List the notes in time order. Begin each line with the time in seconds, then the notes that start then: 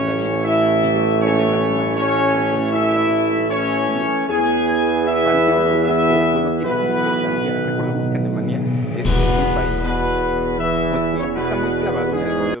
Already playing: A1 E3 A3 C#4 C#5
0.44 E4 E5
1.20 C#4 C#5
1.96 C#4 C#5
2.72 E4 E5
3.49 C#4 C#5
4.28 E2 E3 B3 G#4 G#5
5.06 E4 E5
5.83 E4 E5
6.62 B1 B2 B3 B4
6.70 B2
6.78 B2
6.86 B2
6.94 B2
7.02 B2
7.10 B2
7.18 B2
7.26 B2
7.34 B2
7.41 B2 D#3
7.49 B2
7.57 B2
7.65 B2
7.73 B2
7.80 B2
7.88 B2
7.95 B2
8.03 B2
8.11 B2
8.19 B2
8.27 B2
8.35 B2
8.43 B2
8.51 B2
8.58 B2
8.66 B2
8.75 B2
8.83 B2
8.91 B2
9.04 E2 B2 B3 B4, concert bass drum, crash
9.82 B2 B3 B4
10.59 E3 E4 E5
11.16 C#3 C#4 C#5
11.35 B2 B3 B4
12.10 G#2 G#3 G#4